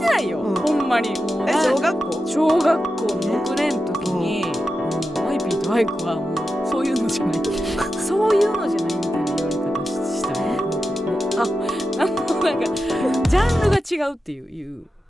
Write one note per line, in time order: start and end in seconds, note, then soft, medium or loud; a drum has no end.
0.00 0.53 G3 medium
0.00 0.53 B3 medium
0.00 0.53 D4 medium
0.00 0.53 E4 medium
0.00 13.76 E4 medium
0.00 0.53 F#4 medium
0.00 13.76 A4 medium
0.00 13.76 D5 medium
0.00 13.76 E5 medium
0.08 closed hi-hat soft
0.08 high woodblock medium
0.19 closed hi-hat medium
0.56 1.37 G3 medium
0.56 1.37 B3 medium
0.56 1.37 D4 medium
0.56 1.37 E4 medium
0.56 1.37 F#4 medium
0.56 closed hi-hat soft
0.56 high woodblock medium
0.67 closed hi-hat medium
0.80 high woodblock medium
1.04 closed hi-hat soft
1.15 closed hi-hat medium
1.29 closed hi-hat soft
1.39 2.46 G3 medium
1.39 2.46 B3 medium
1.39 2.46 D4 medium
1.39 2.46 E4 medium
1.39 2.46 F#4 medium
1.53 closed hi-hat soft
1.64 closed hi-hat medium
1.77 closed hi-hat soft
2.01 high woodblock medium
2.12 closed hi-hat medium
2.49 3.30 G3 medium
2.49 3.30 B3 medium
2.49 3.30 D4 medium
2.49 3.31 E4 medium
2.49 3.31 F#4 loud
2.49 closed hi-hat soft
2.49 high woodblock medium
2.61 closed hi-hat medium
2.85 high woodblock medium
2.98 closed hi-hat soft
3.09 closed hi-hat medium
3.22 closed hi-hat soft
3.33 4.40 G3 medium
3.33 4.40 B3 medium
3.33 4.40 D4 medium
3.33 4.40 E4 medium
3.33 4.40 F#4 medium
3.46 closed hi-hat soft
3.57 closed hi-hat medium
3.71 closed hi-hat soft
3.95 closed hi-hat soft
3.95 high woodblock medium
4.06 closed hi-hat medium
4.43 4.76 G3 medium
4.43 4.76 B3 medium
4.43 4.76 D4 medium
4.43 4.76 E4 medium
4.43 4.76 F#4 loud
4.43 closed hi-hat soft
4.43 high woodblock medium
4.54 closed hi-hat medium
4.67 high woodblock medium
4.78 4.99 G3 medium
4.78 4.99 B3 medium
4.78 4.99 D4 medium
4.78 4.99 E4 medium
4.78 4.99 F#4 medium
4.91 closed hi-hat soft
5.02 closed hi-hat medium
5.15 6.33 G3 medium
5.15 6.33 B3 medium
5.15 6.33 D4 medium
5.15 6.34 E4 medium
5.15 6.34 F#4 loud
5.15 closed hi-hat soft
5.40 closed hi-hat soft
5.51 5.66 G4 medium
5.51 closed hi-hat medium
5.64 closed hi-hat soft
5.88 high woodblock medium
5.99 closed hi-hat medium
6.36 7.17 G3 medium
6.36 7.18 B3 medium
6.36 7.18 D4 medium
6.36 7.18 E4 medium
6.36 7.18 F#4 loud
6.36 closed hi-hat soft
6.36 high woodblock medium
6.48 closed hi-hat medium
6.72 6.87 E4 medium
6.72 high woodblock medium
6.85 closed hi-hat soft
6.96 closed hi-hat medium
7.09 closed hi-hat soft
7.20 8.27 G3 medium
7.20 8.27 B3 medium
7.20 7.35 D4 medium
7.20 8.27 D4 medium
7.20 8.27 E4 medium
7.20 8.27 F#4 medium
7.33 closed hi-hat soft
7.44 7.59 G4 medium
7.44 closed hi-hat medium
7.58 closed hi-hat soft
7.82 closed hi-hat soft
7.82 high woodblock medium
7.93 closed hi-hat medium
8.30 9.11 G3 medium
8.30 9.11 B3 medium
8.30 9.11 D4 medium
8.30 9.11 E4 medium
8.30 9.11 F#4 loud
8.30 closed hi-hat soft
8.30 high woodblock medium
8.41 closed hi-hat medium
8.54 high woodblock medium
8.65 8.80 E4 medium
8.79 closed hi-hat soft
8.90 closed hi-hat medium
9.03 closed hi-hat soft
9.14 10.20 G3 medium
9.14 10.21 B3 medium
9.14 9.29 D4 medium
9.14 10.21 D4 medium
9.14 10.21 E4 medium
9.14 10.21 F#4 medium
9.27 closed hi-hat soft
9.38 9.53 B4 medium
9.38 closed hi-hat medium
9.51 closed hi-hat soft
9.75 high woodblock medium
9.86 closed hi-hat medium
10.24 11.05 G3 medium
10.24 11.05 B3 medium
10.24 11.05 D4 medium
10.24 11.05 E4 medium
10.24 11.05 F#4 loud
10.24 closed hi-hat medium
10.24 high woodblock medium
10.35 closed hi-hat medium
10.59 10.74 G4 medium
10.59 high woodblock medium
10.72 closed hi-hat soft
10.83 closed hi-hat medium
10.96 closed hi-hat soft
11.07 12.14 G3 medium
11.07 12.14 B3 medium
11.07 12.14 D4 medium
11.07 12.14 E4 medium
11.07 11.22 F#4 medium
11.07 12.14 F#4 medium
11.20 closed hi-hat soft
11.31 11.46 G4 medium
11.31 closed hi-hat medium
11.45 closed hi-hat soft
11.69 closed hi-hat soft
11.69 high woodblock medium
11.80 closed hi-hat medium
11.93 closed hi-hat soft
12.17 12.50 G3 medium
12.17 12.50 B3 medium
12.17 12.50 D4 medium
12.17 12.50 E4 medium
12.17 12.50 F#4 loud
12.17 closed hi-hat medium
12.17 high woodblock medium
12.28 closed hi-hat medium
12.41 closed hi-hat soft
12.41 high woodblock medium
12.52 12.73 G3 medium
12.52 12.73 B3 medium
12.52 12.73 D4 medium
12.52 12.67 E4 medium
12.52 12.73 E4 medium
12.52 12.73 F#4 medium
12.66 closed hi-hat soft
12.77 closed hi-hat medium
12.90 13.24 G3 medium
12.90 13.24 B3 medium
12.90 13.24 D4 medium
12.90 13.24 E4 medium
12.90 13.24 F#4 loud
12.90 closed hi-hat medium
13.01 13.16 C4 medium
13.14 closed hi-hat soft
13.25 13.56 E1 loud
13.25 13.76 G3 loud
13.25 13.76 B3 medium
13.25 13.76 D4 medium
13.25 13.76 E4 medium
13.25 13.76 F#4 loud
13.25 kick loud
13.25 closed hi-hat medium
13.25 crash loud
13.25 cabasa soft
13.38 closed hi-hat soft
13.38 cabasa soft
13.49 open hi-hat loud
13.49 cabasa medium
13.62 13.76 E1 medium
13.62 cabasa soft
13.73 kick loud
13.73 snare loud